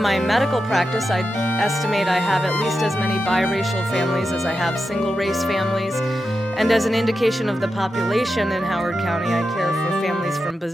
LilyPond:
<<
  \new Staff \with { instrumentName = "Violin" } { \time 4/4 \key bes \major \tempo 4 = 92 c''8 d''8 ees''16 f''16 g''16 f''16 g''8. a''16 bes''8. c'''16 | bes''16 a''16 g''8 f''16 g''16 f''8 ees''16 d''16 ees''8 f''16 ees''16 d''8 | d''4 c''2 r4 | r2 g'2 | }
  \new Staff \with { instrumentName = "Oboe" } { \time 4/4 \key bes \major a'2 bes'2 | g'4 bes'2~ bes'8 r8 | f'4 d'8 ees'8 f'16 g'16 a'16 g'16 f'16 ees'16 f'16 g'16 | bes'16 d''16 c''8 d''16 ees''16 f''16 ees''16 d''16 c''16 d''16 ees''16 d''16 c''16 d''16 ees''16 | }
  \new Staff \with { instrumentName = "Harpsichord" } { \time 4/4 \key bes \major <a ees' f'>2 <bes d' f'>2 | <bes ees' g'>2 <c' ees' g'>2 | <c' f' bes'>2 <c' f' a'>2 | <d' f' bes'>2 <bes g' bes'>2 | }
  \new Staff \with { instrumentName = "Harpsichord" } { \clef bass \time 4/4 \key bes \major f,8 a,8 c8 a,8 bes,8 d8 f8 d8 | ees8 a,8 ees,8 a,8 c8 f,8 c,8 ees,8 | f,8 a,8 c8 a,8 f,8 a,8 c8 a,8 | bes,8 f,8 d,8 g,8 bes,8 ees8 g8 d8 | }
  \new Staff \with { instrumentName = "Cello" } { \clef bass \time 4/4 \key bes \major f,8 a,8 c8 a,8 bes,8 d8 f8 d8 | ees8 a,8 ees,8 a,8 c8 f,8 c,8 ees,8 | f,8 a,8 c8 a,8 f,8 a,8 c8 a,8 | bes,8 f,8 d,8 g,8 bes,8 ees8 g8 d8 | }
>>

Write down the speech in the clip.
my medical practice, I estimate I have at least as many biracial families as I have single race families. And as an indication of the population in Howard County, I care for families from